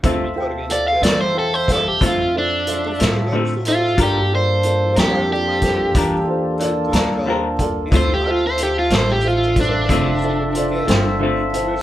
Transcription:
<<
  \new Staff \with { instrumentName = "Grand piano" } { \time 12/8 \key d \minor \tempo 4. = 61 <f' a' c'' e''>8 <f' a' c'' g''>8 <f' a' c'' f''>8 <f' a' c'' f''>8 <f' a' c'' g''>8 <f' a' c'' f''>8 <f' a' c'' e''>8 <f' a' c'' e''>8 <f' a' c'' e''>8 <f' a' c'' e''>8 <f' a' c'' e''>8 <f' a' c'' e''>8 | <f' a' bes' d''>8 <f' a' bes' d''>8 <f' a' bes' d''>8 <f' a' bes' c''>8 <f' a' bes' d''>8 <f' a' bes' c''>8 <f' a' bes' d''>8 <f' a' bes' c''>8 <f' a' bes' d''>8 <f' a' bes' d''>8 <f' a' bes' c'' g''>8 <f' a' bes' d'' f''>8 | <f' a' c'' e''>8 <f' a' c'' e''>8 <f' a' c'' e''>8 <f' a' c'' e''>8 <f' a' c'' e''>8 <f' a' c'' e''>8 <f' a' c'' e''>8 <f' a' c'' e''>8 <f' a' c'' d''>8 <f' a' c'' g''>8 <f' a' c'' e''>8 <f' a' c'' e''>8 | }
  \new Staff \with { instrumentName = "Overdriven electric guitar" } { \time 12/8 \key d \minor r4 d''16 f''16 d''16 c''16 a'16 c''16 a'16 g'16 f'8 d'4 r4 f'8 | g'8 c''4 g'8 g'2 r2 | c''16 g'16 f'16 c''16 g'16 f'16 c''16 g'16 f'8 d'2. r8 | }
  \new Staff \with { instrumentName = "Tonewheel organ" } { \time 12/8 \key d \minor <c' f' a' e''>1. | <bes d' f' a'>1. | <c' f' a' e''>1. | }
  \new Staff \with { instrumentName = "Clean electric guitar" } { \time 12/8 \key d \minor <d a c' f'>8 r4 <a c' f'>8 r4 <d a c' f'>8 r4 <a c' f'>8 <d a c' f'>8 r8 | <g d' f' bes'>8 r4 <d' f' bes'>8 r4 <g d' f' bes'>8 r4 <d' f' bes'>8 <g d' f' bes'>8 r8 | <d a c' f'>8 r4 <a c' f'>8 r4 <d a c' f'>8 r4 <a c' f'>8 <d a c' f'>8 r8 | }
  \new Staff \with { instrumentName = "Upright bass" } { \clef bass \time 12/8 \key d \minor d,4. e,4. f,4. a,4. | g,4. f,4. e,4. ees,4. | d,4. a,,4. f,,4. g,,4. | }
  \new DrumStaff \with { instrumentName = "Drums" } \drummode { \time 12/8 <hh bd>4 hh8 <hh sn>4 <hh bd sn>8 <hh bd>4 hh8 <hh sn>4 hh8 | <hh bd>4 hh8 <hh sn>4 <hh bd sn>8 <hh bd>4 hh8 <hh sn>4 <hh bd>8 | <hh bd>4 hh8 <hh sn>4 <hh bd>8 <hh bd>4 hh8 <hh sn>4 hh8 | }
>>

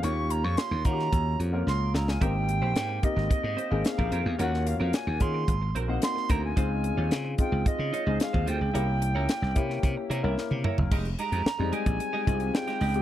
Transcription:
<<
  \new Staff \with { instrumentName = "Flute" } { \time 4/4 \key f \minor \tempo 4 = 110 des'''8 bes''16 des'''16 c'''8 bes''4 r8 c'''8 bes''16 aes''16 | g''4. ees''4. f''4 | ges''8 f''16 f''16 aes''8 c'''4 r8 c'''8 bes''16 aes''16~ | aes''4. g''8 ees''4 f''8 g''8~ |
g''2. r4 | r8 bes''4 aes''4. g''4 | }
  \new Staff \with { instrumentName = "Clean electric guitar" } { \time 4/4 \key f \minor r1 | <c' g' bes'>16 r8 <c' g' c''>16 r4. <c' g' c''>16 <c' g' bes'>16 r16 <c' g' bes'>16 <c' g' bes'>16 r16 | <des' ges' bes'>16 r8 <des' ges' bes'>16 r4. <c' ges' bes'>16 <c' ges' c''>16 r8 <c' ges' bes'>16 r16 | <ees' f' c''>16 r8 <ees' f' des''>16 r4. <ees' f' des''>16 <ees' f' c''>16 r16 <ees' f' c''>16 <ees' f' c''>16 r16 |
<e' bes' des''>16 r8 <e' bes' des''>16 r4. <e' bes' des''>16 <e' bes' e''>16 r8 <e' bes' des''>16 r16 | <aes ees' g'>16 r16 <aes ees' g'>16 <aes ees' g'>16 r8 <aes ees' g'>16 r8 <aes ees' g'>16 r8. <aes ees' g'>16 <aes ees' g'>16 r16 | }
  \new Staff \with { instrumentName = "Grand piano" } { \time 4/4 \key f \minor <bes des' f' g'>4~ <bes des' f' g'>16 r16 <bes des' f' ges' g'>4 r16 <bes des' f' bes'>4 r16 | <bes c' ees' g'>4~ <bes c' ees' g'>16 r16 <bes c' ees' g'>4 r16 <bes c' ees' aes'>4 r16 | <bes des' f' ges'>4~ <bes des' f' ges'>16 r16 <bes des' f' aes'>8 r8. <bes c' ees' ges'>4 r16 | <aes c' ees' f'>4~ <aes c' ees' f'>16 r16 <aes c' ees' f'>4 r16 <aes c' ees' aes'>4 r16 |
<bes des' e' g'>4~ <bes des' e' g'>16 r16 <bes des' e' g'>4 r16 <bes des' e' bes'>4 r16 | r4 r16 <g aes c' ees'>4 r16 <aes c' ees' f' g'>4 r16 <aes c' ees' g'>16 | }
  \new Staff \with { instrumentName = "Slap bass" } { \clef bass \time 4/4 \key f \minor ees,8. f,16 r16 ees,16 ees8 ees,8 f,8 des,8 des,8 | aes,,8. bes,,16 aes,8 r16 aes,,16 r16 aes,16 r16 aes,,16 r16 bes,,16 f,16 e,16 | ees,8. f,16 r16 ees,16 ees8 aes,,8 bes,,8 r8 d,8 | des,8. ees,16 des8 r16 des,16 r16 des16 r16 des,16 r16 ees,16 d,16 des,16 |
c,8. des,16 r16 c,16 c8 c16 r16 c16 c,16 r16 c16 r16 ges,,16 | f,,8 r16 f,16 r16 f,16 r16 bes,,16 r8 c,8 r8 des,8 | }
  \new DrumStaff \with { instrumentName = "Drums" } \drummode { \time 4/4 hh8 hh8 <hh sn>8 <hh bd>16 sn16 <hh bd>8 hh8 sn8 sn16 sn16 | <hh bd>8 hh8 <hh sn>8 <hh bd>16 sn16 <hh bd>8 hh8 <hh sn>16 bd16 hh8 | hh16 sn16 hh8 <hh sn>8 <hh bd>8 <hh bd>8 hh8 <hh sn>16 sn16 <hh bd>8 | <hh bd>8 hh8 <hh sn>8 <hh bd>8 <hh bd>8 hh8 <hh sn>16 bd16 hh8 |
hh8 hh8 <hh sn>16 sn16 <hh bd>16 sn16 <hh bd>8 hh8 sn16 tommh16 toml16 tomfh16 | <cymc bd>16 hh16 hh16 hh16 sn8 hh16 <hh bd>16 hh8 <hh bd>16 hh16 sn16 <hh sn>16 hho16 hh16 | }
>>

